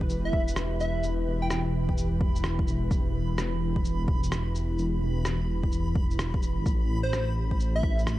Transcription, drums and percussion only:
0.01 kick medium
0.10 shaker medium
0.33 kick loud
0.48 shaker medium
0.56 cross-stick loud
0.56 shaker medium
0.80 shaker medium
1.03 shaker medium
1.50 cross-stick loud
1.50 shaker medium
1.89 kick medium
1.98 shaker medium
2.21 kick loud
2.36 shaker medium
2.44 cross-stick loud
2.44 shaker medium
2.59 kick loud
2.67 shaker medium
2.91 kick loud
2.91 shaker medium
3.38 cross-stick loud
3.38 shaker medium
3.76 kick medium
3.85 shaker medium
4.08 kick loud
4.23 shaker medium
4.32 cross-stick loud
4.32 shaker medium
4.55 shaker medium
4.78 shaker soft
5.25 cross-stick loud
5.25 shaker medium
5.63 kick medium
5.72 shaker medium
5.95 kick loud
6.11 shaker medium
6.19 cross-stick loud
6.19 shaker medium
6.34 kick loud
6.42 shaker medium
6.66 kick loud
6.66 shaker medium
7.13 cross-stick loud
7.13 shaker soft
7.51 kick medium
7.60 shaker medium
7.83 kick loud
7.99 shaker medium
8.07 cross-stick loud
8.07 shaker medium

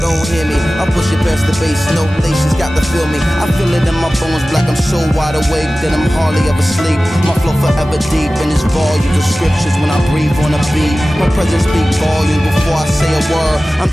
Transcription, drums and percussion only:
0.10 mid tom medium
0.32 floor tom medium
0.55 kick loud
0.55 crash medium
0.99 closed hi-hat medium
1.43 closed hi-hat soft
1.88 snare loud
1.88 closed hi-hat medium
2.33 closed hi-hat soft
2.76 kick medium
2.76 closed hi-hat medium
3.22 kick loud
3.22 closed hi-hat medium
3.67 closed hi-hat medium
4.11 kick medium
4.11 closed hi-hat soft
4.56 snare loud
4.56 closed hi-hat medium
5.00 closed hi-hat soft
5.44 kick medium
5.44 closed hi-hat medium
5.89 kick loud
5.89 closed hi-hat medium
6.34 closed hi-hat soft
6.78 closed hi-hat soft
7.22 snare loud
7.22 closed hi-hat medium
7.67 closed hi-hat soft
8.10 kick medium
8.10 closed hi-hat medium
8.56 kick loud
8.56 closed hi-hat medium
9.00 closed hi-hat medium
9.44 kick medium
9.44 snare soft
9.44 closed hi-hat soft
9.91 snare medium
10.34 high tom medium
10.56 mid tom medium
10.78 mid tom medium
11.01 floor tom medium
11.23 kick loud
11.23 crash medium
11.68 closed hi-hat medium
12.12 closed hi-hat soft
12.57 snare loud
12.57 closed hi-hat medium
13.02 closed hi-hat soft
13.46 kick medium
13.46 closed hi-hat medium

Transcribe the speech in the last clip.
don't hear me. I push it past the base, no nations got to feel me. I feel it in my bones, black. I'm so wide awake that I'm hardly ever sleep. My flow forever deep in this volumes of scriptures when I breathe on a beat. My presence speak volumes before I say a word. I'm